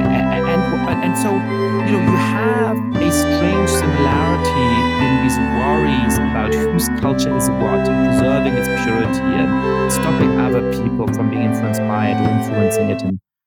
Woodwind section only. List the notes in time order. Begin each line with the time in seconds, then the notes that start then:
Already playing: C3 C4 E4
0.91 G4
2.93 E3 D4 G4
4.98 D3 C4 F#4
7.01 C3 C4 E4
9.05 C3
11.07 C3 A3 G4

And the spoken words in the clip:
and and so you know, you have a strange similarity in these worries about whose culture is what, preserving its purity and stopping other people from being influenced by it or influencing it in